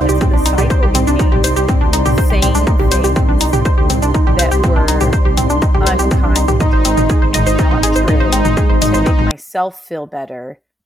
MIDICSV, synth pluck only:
0, 0, Header, 1, 2, 480
1, 0, Start_track
1, 0, Key_signature, -3, "minor"
1, 0, Tempo, 491803
1, 685, Time_signature, 4, 2, 24, 8
1, 9089, End_track
2, 0, Start_track
2, 0, Title_t, "Synth pluck"
2, 0, Program_c, 0, 84
2, 85, Note_on_c, 0, 67, 76
2, 125, Note_off_c, 0, 67, 0
2, 205, Note_on_c, 0, 60, 80
2, 271, Note_off_c, 0, 60, 0
2, 326, Note_on_c, 0, 62, 77
2, 390, Note_off_c, 0, 62, 0
2, 445, Note_on_c, 0, 63, 76
2, 544, Note_off_c, 0, 63, 0
2, 566, Note_on_c, 0, 67, 75
2, 631, Note_off_c, 0, 67, 0
2, 685, Note_on_c, 0, 72, 83
2, 751, Note_off_c, 0, 72, 0
2, 807, Note_on_c, 0, 67, 78
2, 845, Note_off_c, 0, 67, 0
2, 925, Note_on_c, 0, 60, 75
2, 991, Note_off_c, 0, 60, 0
2, 1046, Note_on_c, 0, 62, 78
2, 1111, Note_off_c, 0, 62, 0
2, 1166, Note_on_c, 0, 63, 80
2, 1264, Note_off_c, 0, 63, 0
2, 1287, Note_on_c, 0, 67, 74
2, 1351, Note_off_c, 0, 67, 0
2, 1405, Note_on_c, 0, 72, 75
2, 1471, Note_off_c, 0, 72, 0
2, 1526, Note_on_c, 0, 67, 77
2, 1565, Note_off_c, 0, 67, 0
2, 1645, Note_on_c, 0, 60, 80
2, 1710, Note_off_c, 0, 60, 0
2, 1766, Note_on_c, 0, 62, 74
2, 1830, Note_off_c, 0, 62, 0
2, 1885, Note_on_c, 0, 63, 77
2, 1983, Note_off_c, 0, 63, 0
2, 2006, Note_on_c, 0, 67, 80
2, 2070, Note_off_c, 0, 67, 0
2, 2125, Note_on_c, 0, 72, 82
2, 2191, Note_off_c, 0, 72, 0
2, 2246, Note_on_c, 0, 67, 78
2, 2285, Note_off_c, 0, 67, 0
2, 2366, Note_on_c, 0, 60, 77
2, 2431, Note_off_c, 0, 60, 0
2, 2487, Note_on_c, 0, 62, 77
2, 2551, Note_off_c, 0, 62, 0
2, 2606, Note_on_c, 0, 63, 81
2, 2704, Note_off_c, 0, 63, 0
2, 2727, Note_on_c, 0, 67, 75
2, 2791, Note_off_c, 0, 67, 0
2, 2845, Note_on_c, 0, 72, 78
2, 2911, Note_off_c, 0, 72, 0
2, 2966, Note_on_c, 0, 67, 75
2, 3005, Note_off_c, 0, 67, 0
2, 3085, Note_on_c, 0, 60, 84
2, 3151, Note_off_c, 0, 60, 0
2, 3206, Note_on_c, 0, 62, 77
2, 3271, Note_off_c, 0, 62, 0
2, 3325, Note_on_c, 0, 63, 73
2, 3423, Note_off_c, 0, 63, 0
2, 3446, Note_on_c, 0, 67, 77
2, 3510, Note_off_c, 0, 67, 0
2, 3565, Note_on_c, 0, 72, 84
2, 3631, Note_off_c, 0, 72, 0
2, 3686, Note_on_c, 0, 67, 76
2, 3725, Note_off_c, 0, 67, 0
2, 3804, Note_on_c, 0, 60, 75
2, 3870, Note_off_c, 0, 60, 0
2, 3926, Note_on_c, 0, 62, 76
2, 3991, Note_off_c, 0, 62, 0
2, 4044, Note_on_c, 0, 63, 83
2, 4143, Note_off_c, 0, 63, 0
2, 4166, Note_on_c, 0, 67, 76
2, 4230, Note_off_c, 0, 67, 0
2, 4285, Note_on_c, 0, 72, 76
2, 4351, Note_off_c, 0, 72, 0
2, 4406, Note_on_c, 0, 67, 75
2, 4445, Note_off_c, 0, 67, 0
2, 4524, Note_on_c, 0, 60, 83
2, 4590, Note_off_c, 0, 60, 0
2, 4646, Note_on_c, 0, 62, 78
2, 4711, Note_off_c, 0, 62, 0
2, 4764, Note_on_c, 0, 63, 79
2, 4863, Note_off_c, 0, 63, 0
2, 4887, Note_on_c, 0, 67, 77
2, 4951, Note_off_c, 0, 67, 0
2, 5004, Note_on_c, 0, 72, 82
2, 5070, Note_off_c, 0, 72, 0
2, 5126, Note_on_c, 0, 67, 77
2, 5165, Note_off_c, 0, 67, 0
2, 5245, Note_on_c, 0, 60, 77
2, 5311, Note_off_c, 0, 60, 0
2, 5366, Note_on_c, 0, 62, 76
2, 5431, Note_off_c, 0, 62, 0
2, 5486, Note_on_c, 0, 63, 82
2, 5584, Note_off_c, 0, 63, 0
2, 5607, Note_on_c, 0, 67, 77
2, 5671, Note_off_c, 0, 67, 0
2, 5726, Note_on_c, 0, 72, 79
2, 5791, Note_off_c, 0, 72, 0
2, 5847, Note_on_c, 0, 67, 79
2, 5885, Note_off_c, 0, 67, 0
2, 5965, Note_on_c, 0, 60, 80
2, 6031, Note_off_c, 0, 60, 0
2, 6086, Note_on_c, 0, 62, 75
2, 6151, Note_off_c, 0, 62, 0
2, 6205, Note_on_c, 0, 63, 76
2, 6304, Note_off_c, 0, 63, 0
2, 6327, Note_on_c, 0, 67, 74
2, 6391, Note_off_c, 0, 67, 0
2, 6446, Note_on_c, 0, 75, 79
2, 6511, Note_off_c, 0, 75, 0
2, 6567, Note_on_c, 0, 72, 77
2, 6605, Note_off_c, 0, 72, 0
2, 6685, Note_on_c, 0, 60, 78
2, 6751, Note_off_c, 0, 60, 0
2, 6807, Note_on_c, 0, 63, 77
2, 6871, Note_off_c, 0, 63, 0
2, 6925, Note_on_c, 0, 68, 83
2, 7023, Note_off_c, 0, 68, 0
2, 7047, Note_on_c, 0, 72, 77
2, 7111, Note_off_c, 0, 72, 0
2, 7165, Note_on_c, 0, 75, 74
2, 7231, Note_off_c, 0, 75, 0
2, 7286, Note_on_c, 0, 72, 78
2, 7325, Note_off_c, 0, 72, 0
2, 7405, Note_on_c, 0, 60, 83
2, 7471, Note_off_c, 0, 60, 0
2, 7526, Note_on_c, 0, 63, 77
2, 7590, Note_off_c, 0, 63, 0
2, 7644, Note_on_c, 0, 68, 76
2, 7743, Note_off_c, 0, 68, 0
2, 7766, Note_on_c, 0, 72, 76
2, 7830, Note_off_c, 0, 72, 0
2, 7883, Note_on_c, 0, 75, 81
2, 7950, Note_off_c, 0, 75, 0
2, 8005, Note_on_c, 0, 72, 78
2, 8044, Note_off_c, 0, 72, 0
2, 8124, Note_on_c, 0, 60, 78
2, 8190, Note_off_c, 0, 60, 0
2, 8246, Note_on_c, 0, 63, 74
2, 8311, Note_off_c, 0, 63, 0
2, 8365, Note_on_c, 0, 68, 80
2, 8463, Note_off_c, 0, 68, 0
2, 8486, Note_on_c, 0, 72, 77
2, 8550, Note_off_c, 0, 72, 0
2, 8604, Note_on_c, 0, 75, 75
2, 8670, Note_off_c, 0, 75, 0
2, 8726, Note_on_c, 0, 72, 77
2, 8765, Note_off_c, 0, 72, 0
2, 8845, Note_on_c, 0, 60, 85
2, 8911, Note_off_c, 0, 60, 0
2, 8966, Note_on_c, 0, 63, 76
2, 9030, Note_off_c, 0, 63, 0
2, 9089, End_track
0, 0, End_of_file